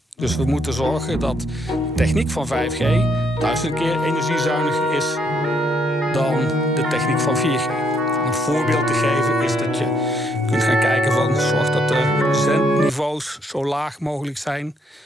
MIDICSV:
0, 0, Header, 1, 11, 480
1, 0, Start_track
1, 0, Key_signature, -6, "minor"
1, 0, Tempo, 573066
1, 227, Time_signature, 6, 3, 24, 8
1, 4547, Tempo, 565504
1, 10887, End_track
2, 0, Start_track
2, 0, Title_t, "Flute"
2, 0, Program_c, 0, 73
2, 3114, Note_on_c, 0, 82, 38
2, 4517, Note_off_c, 0, 82, 0
2, 4554, Note_on_c, 0, 80, 38
2, 5272, Note_on_c, 0, 78, 37
2, 5285, Note_off_c, 0, 80, 0
2, 8135, Note_off_c, 0, 78, 0
2, 8141, Note_on_c, 0, 78, 43
2, 10032, Note_off_c, 0, 78, 0
2, 10308, Note_on_c, 0, 80, 45
2, 10887, Note_off_c, 0, 80, 0
2, 10887, End_track
3, 0, Start_track
3, 0, Title_t, "Violin section"
3, 0, Program_c, 1, 48
3, 699, Note_on_c, 1, 70, 37
3, 881, Note_off_c, 1, 70, 0
3, 1422, Note_on_c, 1, 70, 42
3, 1597, Note_off_c, 1, 70, 0
3, 2130, Note_on_c, 1, 70, 47
3, 2311, Note_off_c, 1, 70, 0
3, 2860, Note_on_c, 1, 70, 45
3, 3043, Note_off_c, 1, 70, 0
3, 10887, End_track
4, 0, Start_track
4, 0, Title_t, "Oboe"
4, 0, Program_c, 2, 68
4, 2382, Note_on_c, 2, 75, 67
4, 2833, Note_off_c, 2, 75, 0
4, 2882, Note_on_c, 2, 68, 60
4, 2987, Note_off_c, 2, 68, 0
4, 3119, Note_on_c, 2, 70, 45
4, 3584, Note_off_c, 2, 70, 0
4, 3607, Note_on_c, 2, 71, 49
4, 3833, Note_off_c, 2, 71, 0
4, 3851, Note_on_c, 2, 70, 53
4, 4311, Note_off_c, 2, 70, 0
4, 4328, Note_on_c, 2, 68, 53
4, 4560, Note_on_c, 2, 70, 55
4, 4573, Note_off_c, 2, 68, 0
4, 5034, Note_off_c, 2, 70, 0
4, 5044, Note_on_c, 2, 68, 51
4, 5148, Note_off_c, 2, 68, 0
4, 5300, Note_on_c, 2, 70, 58
4, 5755, Note_on_c, 2, 65, 54
4, 5768, Note_off_c, 2, 70, 0
4, 6011, Note_on_c, 2, 66, 47
4, 6024, Note_off_c, 2, 65, 0
4, 6470, Note_on_c, 2, 68, 55
4, 6483, Note_off_c, 2, 66, 0
4, 6704, Note_off_c, 2, 68, 0
4, 6710, Note_on_c, 2, 66, 55
4, 7177, Note_off_c, 2, 66, 0
4, 7185, Note_on_c, 2, 65, 55
4, 7420, Note_off_c, 2, 65, 0
4, 7426, Note_on_c, 2, 66, 65
4, 7926, Note_on_c, 2, 64, 55
4, 7938, Note_off_c, 2, 66, 0
4, 8155, Note_off_c, 2, 64, 0
4, 8876, Note_on_c, 2, 69, 71
4, 9316, Note_off_c, 2, 69, 0
4, 9362, Note_on_c, 2, 73, 67
4, 9466, Note_off_c, 2, 73, 0
4, 9596, Note_on_c, 2, 71, 65
4, 10067, Note_on_c, 2, 69, 68
4, 10080, Note_off_c, 2, 71, 0
4, 10305, Note_on_c, 2, 73, 70
4, 10318, Note_off_c, 2, 69, 0
4, 10799, Note_on_c, 2, 74, 68
4, 10812, Note_off_c, 2, 73, 0
4, 10887, Note_off_c, 2, 74, 0
4, 10887, End_track
5, 0, Start_track
5, 0, Title_t, "Violin section"
5, 0, Program_c, 3, 48
5, 695, Note_on_c, 3, 66, 40
5, 879, Note_off_c, 3, 66, 0
5, 1411, Note_on_c, 3, 66, 41
5, 1591, Note_off_c, 3, 66, 0
5, 2128, Note_on_c, 3, 66, 48
5, 2310, Note_off_c, 3, 66, 0
5, 2857, Note_on_c, 3, 66, 42
5, 3041, Note_off_c, 3, 66, 0
5, 10887, End_track
6, 0, Start_track
6, 0, Title_t, "Clarinet"
6, 0, Program_c, 4, 71
6, 3104, Note_on_c, 4, 66, 40
6, 4540, Note_on_c, 4, 65, 37
6, 4553, Note_off_c, 4, 66, 0
6, 5262, Note_on_c, 4, 63, 43
6, 5275, Note_off_c, 4, 65, 0
6, 7415, Note_on_c, 4, 64, 48
6, 7428, Note_off_c, 4, 63, 0
6, 8148, Note_on_c, 4, 63, 44
6, 8161, Note_off_c, 4, 64, 0
6, 8633, Note_off_c, 4, 63, 0
6, 8870, Note_on_c, 4, 66, 50
6, 10302, Note_on_c, 4, 65, 54
6, 10315, Note_off_c, 4, 66, 0
6, 10887, Note_off_c, 4, 65, 0
6, 10887, End_track
7, 0, Start_track
7, 0, Title_t, "Viola section"
7, 0, Program_c, 5, 48
7, 711, Note_on_c, 5, 63, 38
7, 887, Note_off_c, 5, 63, 0
7, 1426, Note_on_c, 5, 63, 36
7, 1598, Note_off_c, 5, 63, 0
7, 2138, Note_on_c, 5, 63, 45
7, 2315, Note_off_c, 5, 63, 0
7, 2856, Note_on_c, 5, 63, 38
7, 3041, Note_off_c, 5, 63, 0
7, 10887, End_track
8, 0, Start_track
8, 0, Title_t, "Harp"
8, 0, Program_c, 6, 46
8, 150, Note_on_c, 6, 51, 34
8, 153, Note_on_c, 6, 58, 27
8, 157, Note_on_c, 6, 63, 29
8, 195, Note_on_c, 6, 66, 30
8, 2947, Note_off_c, 6, 51, 0
8, 2957, Note_on_c, 6, 51, 36
8, 2986, Note_off_c, 6, 58, 0
8, 2996, Note_on_c, 6, 58, 31
8, 3024, Note_off_c, 6, 63, 0
8, 3034, Note_on_c, 6, 63, 29
8, 3064, Note_off_c, 6, 66, 0
8, 3074, Note_on_c, 6, 66, 33
8, 4404, Note_on_c, 6, 50, 37
8, 4431, Note_off_c, 6, 58, 0
8, 4441, Note_on_c, 6, 58, 30
8, 4478, Note_on_c, 6, 65, 33
8, 4491, Note_off_c, 6, 51, 0
8, 4517, Note_on_c, 6, 68, 33
8, 4529, Note_off_c, 6, 63, 0
8, 4549, Note_off_c, 6, 66, 0
8, 5117, Note_on_c, 6, 51, 36
8, 5146, Note_off_c, 6, 58, 0
8, 5156, Note_on_c, 6, 58, 30
8, 5195, Note_on_c, 6, 63, 30
8, 5213, Note_off_c, 6, 50, 0
8, 5233, Note_on_c, 6, 66, 27
8, 5250, Note_off_c, 6, 65, 0
8, 5270, Note_off_c, 6, 68, 0
8, 5834, Note_on_c, 6, 47, 40
8, 5873, Note_on_c, 6, 59, 35
8, 5900, Note_off_c, 6, 63, 0
8, 5910, Note_on_c, 6, 63, 35
8, 5929, Note_off_c, 6, 51, 0
8, 5936, Note_off_c, 6, 66, 0
8, 5946, Note_on_c, 6, 66, 33
8, 5949, Note_off_c, 6, 58, 0
8, 7270, Note_on_c, 6, 46, 43
8, 7309, Note_on_c, 6, 61, 39
8, 7347, Note_on_c, 6, 64, 36
8, 7367, Note_off_c, 6, 47, 0
8, 7375, Note_off_c, 6, 66, 0
8, 7385, Note_on_c, 6, 66, 37
8, 7387, Note_off_c, 6, 59, 0
8, 7405, Note_off_c, 6, 63, 0
8, 7988, Note_on_c, 6, 47, 43
8, 8027, Note_on_c, 6, 59, 35
8, 8064, Note_on_c, 6, 63, 35
8, 8087, Note_off_c, 6, 46, 0
8, 8092, Note_off_c, 6, 66, 0
8, 8102, Note_on_c, 6, 66, 37
8, 8107, Note_off_c, 6, 61, 0
8, 8126, Note_off_c, 6, 64, 0
8, 8715, Note_on_c, 6, 45, 47
8, 8751, Note_on_c, 6, 61, 39
8, 8781, Note_off_c, 6, 66, 0
8, 8791, Note_on_c, 6, 66, 41
8, 8807, Note_off_c, 6, 47, 0
8, 8827, Note_off_c, 6, 59, 0
8, 8845, Note_off_c, 6, 63, 0
8, 9430, Note_on_c, 6, 50, 44
8, 9467, Note_on_c, 6, 59, 37
8, 9498, Note_off_c, 6, 66, 0
8, 9508, Note_on_c, 6, 66, 38
8, 9528, Note_off_c, 6, 45, 0
8, 9546, Note_off_c, 6, 61, 0
8, 10150, Note_on_c, 6, 49, 49
8, 10191, Note_on_c, 6, 56, 37
8, 10226, Note_on_c, 6, 65, 38
8, 10246, Note_off_c, 6, 50, 0
8, 10265, Note_off_c, 6, 59, 0
8, 10266, Note_on_c, 6, 68, 40
8, 10285, Note_off_c, 6, 66, 0
8, 10864, Note_off_c, 6, 49, 0
8, 10887, Note_off_c, 6, 56, 0
8, 10887, Note_off_c, 6, 65, 0
8, 10887, Note_off_c, 6, 68, 0
8, 10887, End_track
9, 0, Start_track
9, 0, Title_t, "Bassoon"
9, 0, Program_c, 7, 70
9, 3113, Note_on_c, 7, 51, 38
9, 4516, Note_off_c, 7, 51, 0
9, 4546, Note_on_c, 7, 50, 42
9, 5251, Note_off_c, 7, 50, 0
9, 5271, Note_on_c, 7, 51, 41
9, 5985, Note_on_c, 7, 47, 44
9, 5998, Note_off_c, 7, 51, 0
9, 7422, Note_on_c, 7, 46, 50
9, 7435, Note_off_c, 7, 47, 0
9, 8145, Note_on_c, 7, 47, 49
9, 8158, Note_off_c, 7, 46, 0
9, 8631, Note_off_c, 7, 47, 0
9, 8859, Note_on_c, 7, 45, 53
9, 9547, Note_off_c, 7, 45, 0
9, 9572, Note_on_c, 7, 50, 55
9, 10297, Note_on_c, 7, 49, 53
9, 10309, Note_off_c, 7, 50, 0
9, 10887, Note_off_c, 7, 49, 0
9, 10887, End_track
10, 0, Start_track
10, 0, Title_t, "Cello section"
10, 0, Program_c, 8, 48
10, 224, Note_on_c, 8, 39, 43
10, 803, Note_off_c, 8, 39, 0
10, 941, Note_on_c, 8, 46, 44
10, 1513, Note_off_c, 8, 46, 0
10, 1651, Note_on_c, 8, 39, 47
10, 2230, Note_off_c, 8, 39, 0
10, 2374, Note_on_c, 8, 46, 51
10, 2964, Note_off_c, 8, 46, 0
10, 10887, End_track
11, 0, Start_track
11, 0, Title_t, "Double bass section"
11, 0, Program_c, 10, 48
11, 222, Note_on_c, 10, 39, 45
11, 803, Note_off_c, 10, 39, 0
11, 943, Note_on_c, 10, 34, 45
11, 1514, Note_off_c, 10, 34, 0
11, 1650, Note_on_c, 10, 39, 47
11, 2230, Note_off_c, 10, 39, 0
11, 2375, Note_on_c, 10, 34, 54
11, 2965, Note_off_c, 10, 34, 0
11, 10887, End_track
0, 0, End_of_file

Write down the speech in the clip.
Dus we moeten zorgen dat de techniek van 5G duizend keer energiezuiniger is dan de techniek van 4G. En een voorbeeld te geven is dat je kunt gaan kijken van zorg dat de zendniveaus zo laag mogelijk zijn.